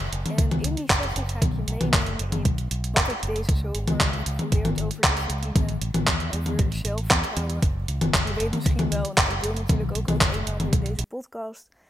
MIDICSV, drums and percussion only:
0, 0, Header, 1, 2, 480
1, 0, Start_track
1, 0, Key_signature, 3, "minor"
1, 0, Tempo, 517241
1, 1316, Time_signature, 4, 2, 24, 8
1, 10247, End_track
2, 0, Start_track
2, 0, Title_t, "Drums"
2, 117, Note_on_c, 9, 42, 82
2, 209, Note_off_c, 9, 42, 0
2, 237, Note_on_c, 9, 42, 53
2, 237, Note_on_c, 9, 48, 55
2, 330, Note_off_c, 9, 42, 0
2, 330, Note_off_c, 9, 48, 0
2, 356, Note_on_c, 9, 36, 117
2, 357, Note_on_c, 9, 42, 77
2, 448, Note_off_c, 9, 36, 0
2, 450, Note_off_c, 9, 42, 0
2, 477, Note_on_c, 9, 42, 37
2, 477, Note_on_c, 9, 48, 72
2, 570, Note_off_c, 9, 42, 0
2, 570, Note_off_c, 9, 48, 0
2, 597, Note_on_c, 9, 42, 83
2, 690, Note_off_c, 9, 42, 0
2, 717, Note_on_c, 9, 42, 54
2, 810, Note_off_c, 9, 42, 0
2, 835, Note_on_c, 9, 36, 113
2, 836, Note_on_c, 9, 39, 109
2, 836, Note_on_c, 9, 42, 75
2, 928, Note_off_c, 9, 36, 0
2, 929, Note_off_c, 9, 39, 0
2, 929, Note_off_c, 9, 42, 0
2, 957, Note_on_c, 9, 42, 38
2, 1050, Note_off_c, 9, 42, 0
2, 1077, Note_on_c, 9, 42, 82
2, 1169, Note_off_c, 9, 42, 0
2, 1198, Note_on_c, 9, 42, 55
2, 1291, Note_off_c, 9, 42, 0
2, 1315, Note_on_c, 9, 36, 121
2, 1317, Note_on_c, 9, 42, 77
2, 1317, Note_on_c, 9, 48, 56
2, 1408, Note_off_c, 9, 36, 0
2, 1410, Note_off_c, 9, 42, 0
2, 1410, Note_off_c, 9, 48, 0
2, 1557, Note_on_c, 9, 42, 78
2, 1650, Note_off_c, 9, 42, 0
2, 1677, Note_on_c, 9, 42, 53
2, 1677, Note_on_c, 9, 48, 74
2, 1770, Note_off_c, 9, 42, 0
2, 1770, Note_off_c, 9, 48, 0
2, 1795, Note_on_c, 9, 36, 120
2, 1795, Note_on_c, 9, 39, 118
2, 1795, Note_on_c, 9, 42, 80
2, 1888, Note_off_c, 9, 36, 0
2, 1888, Note_off_c, 9, 39, 0
2, 1888, Note_off_c, 9, 42, 0
2, 1916, Note_on_c, 9, 42, 35
2, 2009, Note_off_c, 9, 42, 0
2, 2036, Note_on_c, 9, 42, 77
2, 2128, Note_off_c, 9, 42, 0
2, 2155, Note_on_c, 9, 42, 52
2, 2155, Note_on_c, 9, 48, 59
2, 2248, Note_off_c, 9, 42, 0
2, 2248, Note_off_c, 9, 48, 0
2, 2275, Note_on_c, 9, 42, 76
2, 2276, Note_on_c, 9, 36, 120
2, 2368, Note_off_c, 9, 36, 0
2, 2368, Note_off_c, 9, 42, 0
2, 2396, Note_on_c, 9, 42, 38
2, 2489, Note_off_c, 9, 42, 0
2, 2516, Note_on_c, 9, 42, 80
2, 2609, Note_off_c, 9, 42, 0
2, 2636, Note_on_c, 9, 42, 53
2, 2729, Note_off_c, 9, 42, 0
2, 2755, Note_on_c, 9, 36, 120
2, 2756, Note_on_c, 9, 39, 115
2, 2756, Note_on_c, 9, 42, 76
2, 2848, Note_off_c, 9, 36, 0
2, 2848, Note_off_c, 9, 39, 0
2, 2848, Note_off_c, 9, 42, 0
2, 2876, Note_on_c, 9, 42, 36
2, 2969, Note_off_c, 9, 42, 0
2, 2996, Note_on_c, 9, 42, 75
2, 3089, Note_off_c, 9, 42, 0
2, 3116, Note_on_c, 9, 42, 51
2, 3209, Note_off_c, 9, 42, 0
2, 3236, Note_on_c, 9, 36, 127
2, 3237, Note_on_c, 9, 42, 77
2, 3328, Note_off_c, 9, 36, 0
2, 3329, Note_off_c, 9, 42, 0
2, 3476, Note_on_c, 9, 42, 72
2, 3569, Note_off_c, 9, 42, 0
2, 3596, Note_on_c, 9, 42, 51
2, 3596, Note_on_c, 9, 48, 79
2, 3689, Note_off_c, 9, 42, 0
2, 3689, Note_off_c, 9, 48, 0
2, 3716, Note_on_c, 9, 36, 117
2, 3717, Note_on_c, 9, 39, 119
2, 3717, Note_on_c, 9, 42, 77
2, 3809, Note_off_c, 9, 36, 0
2, 3810, Note_off_c, 9, 39, 0
2, 3810, Note_off_c, 9, 42, 0
2, 3836, Note_on_c, 9, 42, 33
2, 3929, Note_off_c, 9, 42, 0
2, 3955, Note_on_c, 9, 42, 76
2, 4048, Note_off_c, 9, 42, 0
2, 4075, Note_on_c, 9, 42, 50
2, 4075, Note_on_c, 9, 48, 59
2, 4168, Note_off_c, 9, 42, 0
2, 4168, Note_off_c, 9, 48, 0
2, 4195, Note_on_c, 9, 42, 73
2, 4196, Note_on_c, 9, 36, 123
2, 4288, Note_off_c, 9, 42, 0
2, 4289, Note_off_c, 9, 36, 0
2, 4315, Note_on_c, 9, 42, 36
2, 4315, Note_on_c, 9, 48, 75
2, 4407, Note_off_c, 9, 42, 0
2, 4407, Note_off_c, 9, 48, 0
2, 4435, Note_on_c, 9, 42, 77
2, 4528, Note_off_c, 9, 42, 0
2, 4555, Note_on_c, 9, 42, 50
2, 4648, Note_off_c, 9, 42, 0
2, 4676, Note_on_c, 9, 36, 120
2, 4676, Note_on_c, 9, 39, 118
2, 4676, Note_on_c, 9, 42, 71
2, 4768, Note_off_c, 9, 36, 0
2, 4768, Note_off_c, 9, 39, 0
2, 4768, Note_off_c, 9, 42, 0
2, 4796, Note_on_c, 9, 42, 36
2, 4889, Note_off_c, 9, 42, 0
2, 4916, Note_on_c, 9, 42, 75
2, 5008, Note_off_c, 9, 42, 0
2, 5036, Note_on_c, 9, 42, 50
2, 5128, Note_off_c, 9, 42, 0
2, 5156, Note_on_c, 9, 36, 126
2, 5156, Note_on_c, 9, 42, 72
2, 5156, Note_on_c, 9, 48, 60
2, 5248, Note_off_c, 9, 36, 0
2, 5249, Note_off_c, 9, 42, 0
2, 5249, Note_off_c, 9, 48, 0
2, 5276, Note_on_c, 9, 42, 35
2, 5369, Note_off_c, 9, 42, 0
2, 5396, Note_on_c, 9, 42, 69
2, 5489, Note_off_c, 9, 42, 0
2, 5516, Note_on_c, 9, 42, 50
2, 5516, Note_on_c, 9, 48, 80
2, 5608, Note_off_c, 9, 42, 0
2, 5608, Note_off_c, 9, 48, 0
2, 5635, Note_on_c, 9, 39, 125
2, 5635, Note_on_c, 9, 42, 73
2, 5636, Note_on_c, 9, 36, 115
2, 5728, Note_off_c, 9, 39, 0
2, 5728, Note_off_c, 9, 42, 0
2, 5729, Note_off_c, 9, 36, 0
2, 5755, Note_on_c, 9, 42, 32
2, 5848, Note_off_c, 9, 42, 0
2, 5875, Note_on_c, 9, 42, 75
2, 5968, Note_off_c, 9, 42, 0
2, 5995, Note_on_c, 9, 42, 49
2, 5995, Note_on_c, 9, 48, 61
2, 6088, Note_off_c, 9, 42, 0
2, 6088, Note_off_c, 9, 48, 0
2, 6114, Note_on_c, 9, 42, 70
2, 6116, Note_on_c, 9, 36, 121
2, 6207, Note_off_c, 9, 42, 0
2, 6209, Note_off_c, 9, 36, 0
2, 6235, Note_on_c, 9, 42, 34
2, 6328, Note_off_c, 9, 42, 0
2, 6355, Note_on_c, 9, 42, 76
2, 6448, Note_off_c, 9, 42, 0
2, 6475, Note_on_c, 9, 42, 50
2, 6568, Note_off_c, 9, 42, 0
2, 6595, Note_on_c, 9, 39, 110
2, 6595, Note_on_c, 9, 42, 72
2, 6596, Note_on_c, 9, 36, 124
2, 6687, Note_off_c, 9, 39, 0
2, 6687, Note_off_c, 9, 42, 0
2, 6688, Note_off_c, 9, 36, 0
2, 6715, Note_on_c, 9, 42, 35
2, 6808, Note_off_c, 9, 42, 0
2, 6836, Note_on_c, 9, 42, 72
2, 6928, Note_off_c, 9, 42, 0
2, 6956, Note_on_c, 9, 42, 46
2, 7049, Note_off_c, 9, 42, 0
2, 7076, Note_on_c, 9, 36, 119
2, 7076, Note_on_c, 9, 42, 73
2, 7168, Note_off_c, 9, 36, 0
2, 7169, Note_off_c, 9, 42, 0
2, 7316, Note_on_c, 9, 42, 71
2, 7409, Note_off_c, 9, 42, 0
2, 7436, Note_on_c, 9, 42, 51
2, 7436, Note_on_c, 9, 48, 85
2, 7529, Note_off_c, 9, 42, 0
2, 7529, Note_off_c, 9, 48, 0
2, 7556, Note_on_c, 9, 36, 108
2, 7556, Note_on_c, 9, 39, 120
2, 7556, Note_on_c, 9, 42, 76
2, 7648, Note_off_c, 9, 36, 0
2, 7648, Note_off_c, 9, 39, 0
2, 7648, Note_off_c, 9, 42, 0
2, 7677, Note_on_c, 9, 42, 34
2, 7770, Note_off_c, 9, 42, 0
2, 7796, Note_on_c, 9, 42, 77
2, 7889, Note_off_c, 9, 42, 0
2, 7916, Note_on_c, 9, 42, 50
2, 7916, Note_on_c, 9, 48, 62
2, 8009, Note_off_c, 9, 42, 0
2, 8009, Note_off_c, 9, 48, 0
2, 8036, Note_on_c, 9, 36, 112
2, 8036, Note_on_c, 9, 42, 75
2, 8128, Note_off_c, 9, 36, 0
2, 8129, Note_off_c, 9, 42, 0
2, 8157, Note_on_c, 9, 42, 35
2, 8157, Note_on_c, 9, 48, 80
2, 8250, Note_off_c, 9, 42, 0
2, 8250, Note_off_c, 9, 48, 0
2, 8277, Note_on_c, 9, 42, 76
2, 8369, Note_off_c, 9, 42, 0
2, 8397, Note_on_c, 9, 42, 50
2, 8489, Note_off_c, 9, 42, 0
2, 8516, Note_on_c, 9, 36, 119
2, 8516, Note_on_c, 9, 39, 116
2, 8516, Note_on_c, 9, 42, 68
2, 8609, Note_off_c, 9, 36, 0
2, 8609, Note_off_c, 9, 39, 0
2, 8609, Note_off_c, 9, 42, 0
2, 8636, Note_on_c, 9, 42, 33
2, 8729, Note_off_c, 9, 42, 0
2, 8756, Note_on_c, 9, 42, 76
2, 8849, Note_off_c, 9, 42, 0
2, 8877, Note_on_c, 9, 42, 46
2, 8969, Note_off_c, 9, 42, 0
2, 8996, Note_on_c, 9, 36, 111
2, 8996, Note_on_c, 9, 42, 76
2, 8996, Note_on_c, 9, 48, 61
2, 9088, Note_off_c, 9, 36, 0
2, 9089, Note_off_c, 9, 42, 0
2, 9089, Note_off_c, 9, 48, 0
2, 9236, Note_on_c, 9, 42, 75
2, 9328, Note_off_c, 9, 42, 0
2, 9357, Note_on_c, 9, 42, 53
2, 9357, Note_on_c, 9, 48, 82
2, 9450, Note_off_c, 9, 42, 0
2, 9450, Note_off_c, 9, 48, 0
2, 9476, Note_on_c, 9, 36, 106
2, 9476, Note_on_c, 9, 39, 113
2, 9476, Note_on_c, 9, 42, 78
2, 9568, Note_off_c, 9, 36, 0
2, 9568, Note_off_c, 9, 39, 0
2, 9568, Note_off_c, 9, 42, 0
2, 9596, Note_on_c, 9, 42, 36
2, 9689, Note_off_c, 9, 42, 0
2, 9716, Note_on_c, 9, 42, 77
2, 9809, Note_off_c, 9, 42, 0
2, 9836, Note_on_c, 9, 42, 49
2, 9836, Note_on_c, 9, 48, 63
2, 9928, Note_off_c, 9, 42, 0
2, 9928, Note_off_c, 9, 48, 0
2, 9955, Note_on_c, 9, 36, 114
2, 9956, Note_on_c, 9, 42, 73
2, 10048, Note_off_c, 9, 36, 0
2, 10049, Note_off_c, 9, 42, 0
2, 10076, Note_on_c, 9, 42, 36
2, 10169, Note_off_c, 9, 42, 0
2, 10196, Note_on_c, 9, 42, 79
2, 10247, Note_off_c, 9, 42, 0
2, 10247, End_track
0, 0, End_of_file